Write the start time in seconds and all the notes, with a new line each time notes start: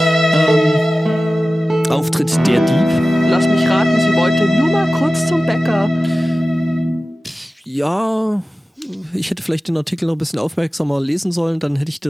Already playing: E3 A4 B4 E5
0.48 A4
1.06 A3
1.70 A4
2.32 E2 E5
2.38 B2
2.45 G3
2.50 B3
2.57 E4
2.63 G4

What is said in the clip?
Ähm, Auftritt der Dieb. Lass mich raten, sie wollte nur mal kurz zum Bäcker. Ja, ich hätte vielleicht den Artikel noch ein bisschen aufmerksamer lesen sollen, dann hätte ich dir